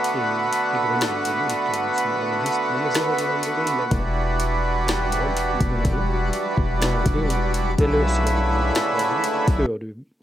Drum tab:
HH |x-x-xxxx|x-x-xxxx|x-x-xxxx|x-x-xxxx|
SD |----o---|----o---|----o---|----o---|
BD |--------|--------|o------o|o--o-o--|

HH |x-x-xxxx|
SD |----o---|
BD |o------o|